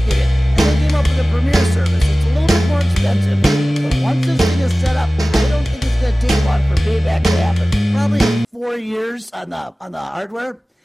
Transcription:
0.10 C2, kick, ride
0.58 D2, kick, snare, hi-hat pedal, ride
0.89 ride
1.05 D#2, kick, ride
1.53 F2, kick, snare, hi-hat pedal, ride
1.86 ride
2.01 D2, kick, ride
2.48 F2, kick, snare, hi-hat pedal, ride
2.81 ride
2.96 G2, kick, ride
3.44 D3, kick, snare, hi-hat pedal, ride
3.76 ride
3.91 C3, kick, ride
4.23 ride
4.39 F2, kick, snare, hi-hat pedal, ride
4.70 ride
4.86 D#2, kick, ride
5.18 snare
5.34 C2, kick, snare, hi-hat pedal, ride
5.66 C2, ride
5.82 A#1, kick, ride
6.29 C#2, kick, snare, hi-hat pedal, ride
6.77 D#2, kick, ride
7.24 F2, kick, snare, hi-hat pedal, ride
7.56 ride
7.72 G#2, kick, ride
8.20 A#2, kick, snare, hi-hat pedal, ride

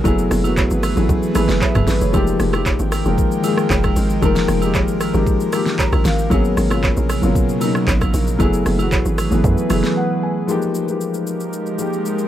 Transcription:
0.04 F#1 E3 F#3 A3 B3 E4 G#4 B4, kick, high agogo, shaker
0.18 shaker
0.31 F#1, cross-stick, open hi-hat, shaker
0.44 F#3 A3 B3 E4 F#4, high agogo, shaker
0.57 kick, clap, low woodblock, shaker
0.71 G#1, shaker
0.83 cross-stick, open hi-hat, high agogo, shaker
0.96 G#1 F#3 A3 B3 E4 G#4, shaker
1.09 A1, kick, shaker
1.23 shaker
1.34 G#1 F#3 A3 B3 E4 G#4 B5, cross-stick, open hi-hat, high agogo, shaker
1.49 F#1, snare, shaker
1.62 E5, kick, clap, low woodblock, shaker
1.75 F#1 A4, kick, cross-stick, mid tom, high agogo, shaker
1.88 G#1 B4, snare, open hi-hat, shaker
2.01 F#1 C#5, shaker
2.12 F1 D#3 F3 G#3 A#3 D#4 G4 A#4 G5, kick, high agogo, shaker
2.27 shaker
2.40 F1, cross-stick, open hi-hat, shaker
2.52 F3 G#3 A#3 D#4 G4, cross-stick, high agogo, shaker
2.66 kick, clap, low woodblock, shaker
2.79 G#1, shaker
2.92 cross-stick, open hi-hat, high agogo, shaker
3.04 F1 F3 G#3 A#3 D#4 A#4, shaker
3.18 kick, shaker
3.31 shaker
3.43 F3 G#3 A#3 D#4 G#4, open hi-hat, high agogo, shaker
3.58 cross-stick, shaker
3.70 F1, kick, clap, low woodblock, shaker
3.84 kick, cross-stick, high agogo, shaker
3.96 G#1, open hi-hat, shaker
4.10 shaker
4.21 F1 F3 G#3 A#3 D#4 A#4, kick, high agogo, shaker
4.36 snare, shaker
4.48 F1, cross-stick, open hi-hat, shaker
4.61 F3 G#3 A#3 D#4 G4, high agogo, shaker
4.75 kick, clap, low woodblock, shaker
4.88 G#1, shaker
5.01 cross-stick, open hi-hat, high agogo, shaker
5.13 G#1 F3 G#3 A#3 D#4 G4, shaker
5.27 kick, shaker
5.40 shaker
5.52 F3 G#3 A#3 D#4 G4, cross-stick, open hi-hat, high agogo, shaker
5.66 snare, shaker
5.79 A#5, kick, clap, low woodblock, shaker
5.92 A#1, kick, cross-stick, high agogo, shaker
6.05 G#1 F5, snare, open hi-hat, shaker
6.19 shaker
6.30 G#1 B2 C#3 F#3 A#3 B3 C#4 G#4, kick, high agogo, shaker
6.45 shaker
6.57 G#1, cross-stick, open hi-hat, shaker
6.70 F#3 A#3 B3 C#4 F4, cross-stick, high agogo, shaker
6.84 kick, clap, low woodblock, shaker
6.97 A#1, shaker
7.09 cross-stick, open hi-hat, high agogo, shaker
7.22 G#1 F#3 A#3 B3 C#4 F4, shaker
7.35 kick, shaker
7.49 shaker
7.60 F#3 A#3 B3 C#4 D#4, open hi-hat, high agogo, shaker
7.75 cross-stick, shaker
7.88 G#1, kick, clap, low woodblock, shaker
8.01 kick, cross-stick, high agogo, shaker
8.14 A#1, open hi-hat, shaker
8.27 shaker
8.39 F#1 E3 F#3 A3 B3 E4 G#4 B4, kick, high agogo, shaker
8.53 shaker
8.66 F#1, cross-stick, open hi-hat, shaker
8.78 F#3 A3 B3 E4 F#4, high agogo, shaker
8.92 kick, clap, low woodblock, shaker
9.05 G#1, shaker
9.18 cross-stick, open hi-hat, high agogo, shaker
9.31 G#1 F#3 A3 B3 E4 G#4, shaker
9.44 F#2, kick, shaker
9.58 shaker
9.69 F#1 F#3 A3 B3 E4 G#4, cross-stick, open hi-hat, high agogo, shaker
9.84 snare, shaker
9.97 F#5
10.23 G#5
10.47 F3 G#3 A#3 D#4 G4 A#4, shaker
10.62 shaker
10.75 shaker
10.87 F3 G#3 A#3 D#4 G4, shaker
11.01 shaker
11.14 shaker
11.27 shaker
11.40 shaker
11.53 shaker
11.66 shaker
11.78 F3 G#3 A#3 D#4 G4, shaker
11.93 shaker
12.06 shaker
12.19 shaker

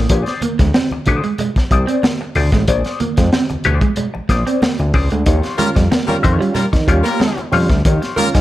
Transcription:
0.09 A#1 G4 B4 C#5, kick, closed hi-hat, muted conga
0.23 G#4 C5 D5, closed hi-hat
0.27 muted clean electric guitar stroke, snare, muted conga
0.41 A#3, closed hi-hat, high conga
0.59 D2 G#3, muted clean electric guitar stroke, kick, snare, closed hi-hat
0.74 C4, muted clean electric guitar stroke, snare, high conga
0.91 D2, muted clean electric guitar stroke, high conga
1.06 D2 G#4 C5 D5, muted clean electric guitar stroke, kick, closed hi-hat, high conga, low conga
1.24 G#3, muted clean electric guitar stroke, closed hi-hat
1.38 G#3, muted clean electric guitar stroke, closed hi-hat, low conga
1.56 C2, muted clean electric guitar stroke, kick, snare, closed hi-hat, muted conga
1.71 C2 G#4 C5 D5, muted clean electric guitar stroke, kick, closed hi-hat
1.87 C4 G#4 C5 D5, closed hi-hat
2.03 A#3, muted clean electric guitar stroke, snare, high conga
2.21 muted clean electric guitar stroke
2.35 D2 G#4 C5 D5, open hi-hat, high conga, low conga
2.52 A1 G#3, muted clean electric guitar stroke, kick, snare, closed hi-hat
2.68 A#1 G#4 C5 D5, kick, closed hi-hat, muted conga
2.85 muted clean electric guitar stroke, snare, closed hi-hat
3.00 A#3, closed hi-hat, high conga
3.17 F2 G#3, muted clean electric guitar stroke, kick, snare, closed hi-hat
3.33 C4, muted clean electric guitar stroke, snare, high conga
3.50 D2, muted clean electric guitar stroke, closed hi-hat, muted conga, high conga
3.64 D2 G#4 C5 D5, muted clean electric guitar stroke, closed hi-hat, high conga, low conga
3.81 G#3, muted clean electric guitar stroke, kick, closed hi-hat
3.96 G#3, muted clean electric guitar stroke, closed hi-hat, muted conga, low conga
4.14 A#1, muted clean electric guitar stroke, muted conga
4.29 A#1 G#4 C5 D5, muted clean electric guitar stroke, kick, snare, closed hi-hat
4.47 C4 G#4 C5 D5, closed hi-hat
4.62 A#3, muted clean electric guitar stroke, snare, muted conga, high conga
4.79 D2, muted clean electric guitar stroke, closed hi-hat, muted conga
4.94 C#2 G#4 C5 D5, kick, open hi-hat, high conga, low conga
5.10 D2 G#3, muted clean electric guitar stroke, closed hi-hat
5.26 D#2 D#3 F4 G4 C#5, kick, closed hi-hat, muted conga
5.43 muted clean electric guitar stroke, snare, closed hi-hat, muted conga
5.58 G3 G#3 A#3 C#4 F4 A#4, closed hi-hat, high conga
5.76 F2 G3, muted clean electric guitar stroke, kick, snare, closed hi-hat
5.91 A#3, muted clean electric guitar stroke, snare, muted conga, high conga
6.06 F2 G3 A#3 C#4 F4 A#4, muted clean electric guitar stroke, closed hi-hat, high conga
6.23 F2 D#3 F4 G4 C#5, muted clean electric guitar stroke, kick, closed hi-hat, high conga, low conga
6.40 G3 C#4 F4, muted clean electric guitar stroke, closed hi-hat
6.54 G3 A#3 C#4 F4 A#4, muted clean electric guitar stroke, closed hi-hat, muted conga, low conga
6.73 D#2 D#3, muted clean electric guitar stroke, kick, snare, closed hi-hat, muted conga
6.87 D#2 G3 C#4 F4 G4 C#5, muted clean electric guitar stroke, kick, closed hi-hat
7.03 G3 A#3 F4 G4 A#4 C#5, closed hi-hat
7.20 G#3, muted clean electric guitar stroke, snare, high conga
7.38 muted clean electric guitar stroke, closed hi-hat, muted conga
7.52 F2 G3 C#4 F4 G4 C#5, open hi-hat, high conga, low conga
7.70 D2 G3, muted clean electric guitar stroke, kick, snare, closed hi-hat
7.85 D#2 D#3 F4 G4 C#5, kick, closed hi-hat, muted conga
8.02 muted clean electric guitar stroke, snare, closed hi-hat, muted conga
8.16 G3 G#3 A#3 C#4 F4 A#4, closed hi-hat, high conga
8.35 G#2 G3, muted clean electric guitar stroke, kick, snare, closed hi-hat

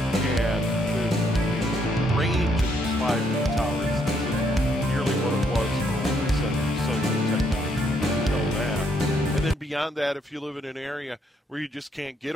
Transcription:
Already playing: C3 G3 C4 E4
0.12 G1 C3 G3 C4, snare, open hi-hat
0.36 A1 A2 E3 A3 D5, kick, open hi-hat
0.61 A1 A2 E3 A3, open hi-hat
0.85 A1 A2 E3 G3 A3, open hi-hat
1.10 A1 A2 E3 A3 D4, snare, open hi-hat
1.35 A2 E3 A3 E4, kick, open hi-hat
1.60 A1 A2 E3 G3 A3, snare
1.72 snare
1.84 A1 A2 E3 A3 D4
1.97 high tom
2.09 D2 A2 E3 G3 A3, mid tom
2.34 A1 A2 E3 A3 D4, floor tom
2.47 floor tom
2.59 D2 D3 A3 D4, kick, crash
2.84 D2 D3 A3, open hi-hat
2.98 snare
3.08 A2 D3 A3 D4 A4, snare, open hi-hat
3.20 C5
3.33 D3 A3 D5, open hi-hat
3.46 F5, kick
3.57 D2 D3 A3 D4 D5, kick, open hi-hat
3.82 C2 D3 A3 F4, open hi-hat
4.07 D2 D3 A3 D4, snare, open hi-hat
4.32 B1 D3 A3 D5, open hi-hat
4.57 C2 C3 G3 C4, kick, open hi-hat
4.81 C2 C3 G3 C5, open hi-hat
5.05 G2 C3 G3 C4 A4, snare, open hi-hat
5.30 C3 E3 G3 C5, open hi-hat
5.43 kick
5.55 C2 C3 G3 C4 C5, kick, open hi-hat
5.80 A1 C3 G3 E4, open hi-hat
6.04 C#2 C3 G3 C4, snare, open hi-hat
6.29 D2 D3 A3 D4, kick, open hi-hat
6.53 D2 D3 A3 D4, open hi-hat
6.78 D2 D3 A3, open hi-hat
6.92 snare
7.02 A2 D3 A3 D4, snare, open hi-hat
7.27 D3 A3, open hi-hat
7.40 kick
7.51 D2 D3 A3 D4, kick, open hi-hat
7.76 C2 D3 A3 F4, open hi-hat
8.00 F1 D3 A3 D4 F4 D5, snare, open hi-hat
8.25 G1 G2 D3 G3 F4 A4, kick, open hi-hat
8.50 G1 G2 D3 G3 B3 G4, open hi-hat
8.75 G1 G2 D3 B3 G4, open hi-hat
9.00 D2 G2 D3 D4, snare, open hi-hat
9.25 G2 D3 G3, open hi-hat
9.38 kick
9.50 G1 G2 D3 B3, kick, open hi-hat

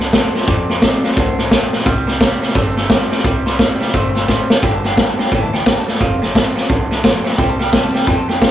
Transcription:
Already playing: C2 C3
0.00 F2 D3
0.12 F2 C3 F3 A3 C4 F4 A4, kick, snare, hi-hat pedal
0.34 F2 C3 C4 F4, muted upright bass stroke, snare
0.41 snare
0.47 F2 C3 D5, kick, snare
0.69 F2 C3 C5, snare
0.82 F2 C3 F3 A3 C4 F4 D5, kick, snare, hi-hat pedal
1.04 F2 C3 C4 F4, muted upright bass stroke, snare
1.10 snare
1.16 C2 F2 A2 D3 C5, kick, snare
1.38 F2 D3, snare
1.51 A#2 C3 A4, kick, snare, hi-hat pedal
1.72 F2 C3, muted upright bass stroke, snare
1.79 snare
1.86 C2 C3 G3, kick, snare
2.07 C3 G3, snare
2.19 C3 E3 G3 C4 E4, kick, snare, hi-hat pedal
2.41 C3 G3 C4 E4, muted upright bass stroke, snare
2.49 snare
2.55 G1 G2 C3 A3, kick, snare
2.77 C3 A3, snare
2.90 C3 E3 G3 C4 E4 A4, kick, snare, hi-hat pedal
3.11 C3 G3 C4 E4, muted upright bass stroke, snare
3.18 snare
3.24 C2 C3 G3 D5, kick, snare
3.46 C3 G3 C5, snare
3.58 C3 E3 G3 C4 E4 D5, kick, snare, hi-hat pedal
3.80 C3 G3 C4 E4, muted upright bass stroke, snare
3.88 snare
3.94 G1 A#2 C3 A3 C5, kick, snare
4.15 C3 A3, snare
4.28 A2 C3 G3 C5, kick, snare, hi-hat pedal
4.50 C3 G3, muted upright bass stroke, snare
4.63 G1 G2 D3 G5, kick, snare
4.74 A5
4.84 G2 D3 G5, snare
4.97 G2 D3 G3 B3 G4 G5, kick, snare, hi-hat pedal
5.09 A5
5.18 G2 D3 B3 G4 G5, muted upright bass stroke, snare
5.26 snare
5.31 D2 G2 A2 E3 G5, kick, snare
5.43 A5
5.53 G2 E3 G5, snare
5.66 G2 D3 G5, kick, snare, hi-hat pedal
5.77 A5
5.88 G2 D3 G5, muted upright bass stroke, snare
5.94 snare
6.00 F1 F2 C3 F5, kick, snare
6.22 F2 C3, snare
6.34 F2 C3 F3 A3 C4 F4, kick, snare, hi-hat pedal
6.56 F2 C3 C4 F4, muted upright bass stroke, snare
6.63 snare
6.69 C2 F2 C3 D3, kick, snare
6.91 F2 D3, snare
7.03 F2 C3 F3 A3 C4 F4, kick, snare, hi-hat pedal
7.24 F2 C3 C4 F4, muted upright bass stroke, snare
7.32 snare
7.38 C2 C3 G3 G5, kick, snare
7.49 A5
7.59 C3 G3 G5, snare
7.72 C3 E3 G3 C4 E4 G5, kick, snare, hi-hat pedal
7.84 A5
7.94 C3 G3 C4 E4 G5, muted upright bass stroke, snare
8.01 snare
8.07 F2 C3 G5, kick, snare
8.18 A5
8.28 F2 D3 G5, snare
8.41 F2 C3 F3 A3 C4 F4 G5, kick, snare, hi-hat pedal

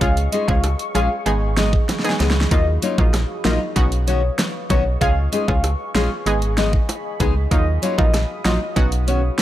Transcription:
Already playing: C#6
0.01 C#2 G#3 C#4 F4 G#4 F5, kick, closed hi-hat
0.17 closed hi-hat
0.32 G#3 C#4 F4 G#4 D#5, closed hi-hat
0.48 C#2 G#3 C#4 F4 G#4 F5, kick, high bongo
0.64 cross-stick, closed hi-hat, high bongo
0.79 closed hi-hat
0.94 A#1 G#3 C#4 F4 G#4 F5, closed hi-hat
1.26 G#1 G#3 B3 D#4 G#4 D#5 B5, closed hi-hat
1.57 G#3 B3 D#4 G#4 D#5, snare, closed hi-hat
1.73 muted nylon-string guitar stroke, kick
1.89 snare, closed hi-hat, high bongo
1.99 snare
2.04 G#3 B3 D#4 G#4, closed hi-hat
2.10 snare
2.20 C#2 G#3 B3 D#4 G#4, snare, closed hi-hat, high bongo, low bongo
2.30 snare
2.41 snare
2.51 D#2 F#3 A#3 D#4 F4 D#5 F5 D#6, kick, closed hi-hat
2.82 F#3 A#3 D#4 F4 C#5, closed hi-hat
2.98 A#1 F#3 A#3 D#4 F4 D#5, kick, high bongo
3.14 cross-stick, snare, closed hi-hat, high bongo
3.45 A#1 F#3 A#3 D#4 F4 D#5, snare, closed hi-hat
3.76 B1 B3 C#4 D#4 F#4 B4 D#5 C#6, kick, closed hi-hat
3.92 closed hi-hat
4.07 D#3 B3 C#4 F#4 C#5, closed hi-hat
4.39 snare, closed hi-hat, high bongo
4.69 B1 D#3 B3 C#4 D#4 F#4 C#5, kick, closed hi-hat, high bongo, low bongo
5.01 C#2 G#3 C#4 F4 G#4 F5, kick, closed hi-hat
5.32 G#3 C#4 F4 G#4 D#5, closed hi-hat
5.48 C#2 G#3 C#4 F4 G#4 F5, kick, high bongo
5.64 cross-stick, closed hi-hat, high bongo
5.95 A#1 G#3 C#4 F4 G#4 F5, snare, closed hi-hat
6.26 G#1 G#3 B3 D#4 G#4 D#5 B5, closed hi-hat
6.42 closed hi-hat
6.57 G#3 B3 D#4 G#4 D#5, snare, closed hi-hat
6.73 muted nylon-string guitar stroke, kick
6.89 closed hi-hat, high bongo
7.20 C#2 G#3 B3 D#4 G#4, kick, closed hi-hat, high bongo, low bongo
7.51 D#2 F#3 A#3 D#4 F4 D#5 F5 D#6, kick, closed hi-hat
7.82 F#3 A#3 D#4 F4 C#5, closed hi-hat
7.98 A#1 F#3 A#3 D#4 F4 D#5, kick, high bongo
8.14 cross-stick, snare, closed hi-hat, high bongo
8.44 A#1 F#3 A#3 D#4 F4 D#5, snare, closed hi-hat
8.76 B1 B3 C#4 D#4 F#4 B4 D#5 C#6, kick, closed hi-hat
8.92 closed hi-hat
9.07 D#3 B3 C#4 F#4 C#5, closed hi-hat
9.38 snare

